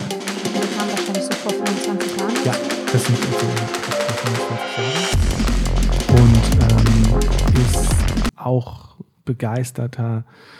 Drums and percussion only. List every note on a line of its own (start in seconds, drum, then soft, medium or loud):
0.10 closed hi-hat medium
0.20 snare soft
0.28 snare medium
0.28 closed hi-hat medium
0.37 snare medium
0.45 snare loud
0.45 closed hi-hat medium
0.54 snare loud
0.54 closed hi-hat medium
0.62 snare loud
0.62 snare medium
0.62 closed hi-hat medium
0.71 snare loud
0.71 closed hi-hat medium
0.80 snare loud
0.80 closed hi-hat medium
0.88 snare loud
0.88 closed hi-hat medium
0.97 snare medium
0.97 closed hi-hat loud
0.97 closed hi-hat medium
1.06 closed hi-hat soft
1.15 closed hi-hat medium
1.31 snare loud
1.31 snare medium
1.31 closed hi-hat medium
1.49 closed hi-hat medium
1.67 snare medium
1.67 closed hi-hat medium
1.75 snare soft
1.84 closed hi-hat medium
2.01 snare medium
2.01 snare loud
2.01 closed hi-hat medium
2.19 closed hi-hat medium
2.28 snare medium
2.36 snare medium
2.36 closed hi-hat medium
2.45 closed hi-hat soft
2.53 snare medium
2.53 closed hi-hat medium
2.63 snare soft
2.70 snare medium
2.70 snare loud
2.70 closed hi-hat medium
2.87 snare loud
2.87 snare medium
2.87 closed hi-hat medium
2.97 snare loud
2.97 closed hi-hat medium
3.05 snare loud
3.05 snare medium
3.05 closed hi-hat medium
3.14 snare loud
3.14 closed hi-hat medium
3.23 snare medium
3.23 snare loud
3.23 closed hi-hat medium
3.31 snare loud
3.31 closed hi-hat medium
3.40 snare medium
3.40 snare loud
3.40 closed hi-hat loud
3.40 closed hi-hat medium
3.49 snare medium
3.57 snare medium
3.57 closed hi-hat medium
3.66 snare soft
3.75 snare loud
3.75 closed hi-hat medium
3.83 snare medium
3.83 closed hi-hat soft
3.92 snare loud
3.92 closed hi-hat medium
4.01 snare medium
4.09 snare loud
4.09 closed hi-hat medium
4.18 snare medium
4.27 snare loud
4.27 closed hi-hat medium
4.35 snare medium
4.96 snare medium
5.05 snare medium
5.13 kick loud
5.13 closed hi-hat medium
5.13 closed hi-hat loud
5.13 crash loud
5.22 snare soft
5.22 closed hi-hat soft
5.31 closed hi-hat medium
5.39 snare soft
5.39 snare medium
5.48 snare loud
5.48 closed hi-hat loud
5.48 closed hi-hat medium
5.65 closed hi-hat medium
5.75 snare soft
5.83 snare soft
5.83 closed hi-hat medium
5.83 closed hi-hat loud
5.91 snare medium
6.00 snare loud
6.00 closed hi-hat medium
6.09 kick loud
6.09 snare loud
6.09 snare soft
6.09 closed hi-hat medium
6.17 snare loud
6.17 closed hi-hat medium
6.26 kick medium
6.26 snare loud
6.26 closed hi-hat medium
6.34 snare medium
6.34 closed hi-hat medium
6.43 snare loud
6.43 closed hi-hat medium
6.52 kick loud
6.52 closed hi-hat medium
6.52 closed hi-hat loud
6.61 snare soft
6.61 closed hi-hat soft
6.70 closed hi-hat medium
6.78 snare medium
6.86 snare loud
6.86 closed hi-hat medium
6.86 closed hi-hat loud
7.04 closed hi-hat medium
7.22 closed hi-hat medium
7.30 snare medium
7.38 closed hi-hat medium
7.48 kick loud
7.48 snare soft
7.56 snare loud
7.56 closed hi-hat medium
7.65 kick medium
7.73 closed hi-hat medium
7.82 snare soft
7.91 kick loud
7.91 closed hi-hat medium
8.00 snare soft
8.00 closed hi-hat soft
8.08 closed hi-hat medium
8.17 snare soft
8.25 snare loud
8.25 closed hi-hat medium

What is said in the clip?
Ja, schon. Der kam wahrscheinlich so vor 25 Jahren dazu. Ja, das sind jetzt knapp über 25 Jahre und ähm, ist auch begeisterter